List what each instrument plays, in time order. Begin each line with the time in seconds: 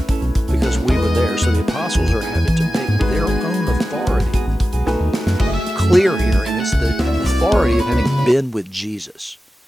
Already playing: grand piano A3 C#4 E4 B4
0.09 clean electric guitar C#4 E4 A4, kick, closed hi-hat
0.21 analog synth bass B1, muted clean electric guitar stroke, closed hi-hat
0.35 muted clean electric guitar stroke, kick, closed hi-hat
0.48 analog synth bass C#2, clean electric guitar C#4 E4 A4, closed hi-hat
0.61 analog synth bass B1, clean electric guitar C#4 E4 A4, lead electric guitar F#5, snare
0.75 muted clean electric guitar stroke, snare
0.87 analog synth bass E2, grand piano G#3 D#4 E4 A4, lead electric guitar D#5, kick, open hi-hat
0.96 grand piano B4
1.01 clean electric guitar B3 D#4 G#4, snare, closed hi-hat
1.15 clean electric guitar B3 D#4 G#4, closed hi-hat
1.28 muted clean electric guitar stroke, closed hi-hat
1.41 analog synth bass E2, lead electric guitar F#5, muted clean electric guitar stroke, closed hi-hat
1.54 clean electric guitar B3 D#4 B4, closed hi-hat
1.68 lead electric guitar G#5, snare
1.81 clean electric guitar B3 D#4 B4
1.95 analog synth bass E2, clean electric guitar B3 D#4 G#4, kick, closed hi-hat
2.08 muted clean electric guitar stroke, kick, closed hi-hat
2.21 clean electric guitar B3 D#4 G#4, closed hi-hat
2.35 analog synth bass E2, muted clean electric guitar stroke, closed hi-hat
2.48 analog synth bass E3, muted clean electric guitar stroke, kick, closed hi-hat
2.60 clean electric guitar B3 D#4 G#4, closed hi-hat
2.74 clean electric guitar B3 D#4 G#4, snare
2.87 analog synth bass G#2, muted clean electric guitar stroke, closed hi-hat
2.99 analog synth bass G#1, grand piano G#3 D#4 F#4 B4, kick, open hi-hat
3.14 analog synth bass G1, clean electric guitar B3 F#4 G#4, snare, closed hi-hat
3.27 analog synth bass G#1, clean electric guitar B3 F#4 G#4, closed hi-hat
3.41 muted clean electric guitar stroke, closed hi-hat
3.54 muted clean electric guitar stroke, closed hi-hat
3.67 analog synth bass B1, clean electric guitar B3 F#4 B4, closed hi-hat
3.80 muted clean electric guitar stroke, snare
3.94 clean electric guitar B3 F#4 B4
4.07 analog synth bass B1, clean electric guitar B3 F#4 G#4, kick, closed hi-hat
4.20 muted clean electric guitar stroke, kick, snare, closed hi-hat
4.33 clean electric guitar B3 F#4 G#4, kick, closed hi-hat
4.47 analog synth bass A1, muted clean electric guitar stroke
4.60 muted clean electric guitar stroke, kick, closed hi-hat
4.73 analog synth bass B1, clean electric guitar B3 F#4 G#4, closed hi-hat
4.86 analog synth bass B1, grand piano A3 D#4 F#4 B4 G#5, clean electric guitar B3 D#4 A4, snare
5.00 analog synth bass D#2, muted clean electric guitar stroke
5.13 muted clean electric guitar stroke, snare
5.26 analog synth bass F#2, clean electric guitar B3 D#4 A4, snare
5.39 analog synth bass F#1, grand piano A3 F#4 G#4 D#5, clean electric guitar A3 E4 G#4, lead electric guitar D#5, kick, crash
5.47 grand piano E5
5.53 lead electric guitar E5, muted clean electric guitar stroke
5.66 muted clean electric guitar stroke, closed hi-hat
5.79 analog synth bass F#2, clean electric guitar A3 E4 A4, closed hi-hat
5.93 lead electric guitar F#5, snare
6.06 clean electric guitar A3 E4 A4, lead electric guitar G#5, closed hi-hat
6.19 analog synth bass B1, clean electric guitar A3 E4 G#4, closed hi-hat
6.32 muted clean electric guitar stroke, kick, snare, closed hi-hat
6.46 clean electric guitar A3 E4 G#4, lead electric guitar A5, closed hi-hat
6.59 lead electric guitar F#5, muted clean electric guitar stroke
6.72 analog synth bass C#2, muted clean electric guitar stroke, kick, closed hi-hat
6.85 clean electric guitar A3 E4 G#4, closed hi-hat
6.99 analog synth bass D2, grand piano C4 E4 F#4 C5, clean electric guitar E4 F#4 C5, lead electric guitar E5, snare
7.06 grand piano D5
7.12 muted clean electric guitar stroke, snare
7.25 analog synth bass C2, lead electric guitar D5, muted clean electric guitar stroke, closed hi-hat
7.39 clean electric guitar E4 F#4 C5, snare, closed hi-hat
7.51 analog synth bass C#2, grand piano B3 D4 F4 C#5, clean electric guitar D4 F4 B4, lead electric guitar C#5, kick, closed hi-hat
7.65 muted clean electric guitar stroke
7.72 lead electric guitar C#5
7.79 lead electric guitar B4, muted clean electric guitar stroke, closed hi-hat
7.92 analog synth bass C#2, clean electric guitar D4 F4 C#5, closed hi-hat
8.05 analog synth bass C#3, muted clean electric guitar stroke, snare
8.18 clean electric guitar D4 F4 C#5, closed hi-hat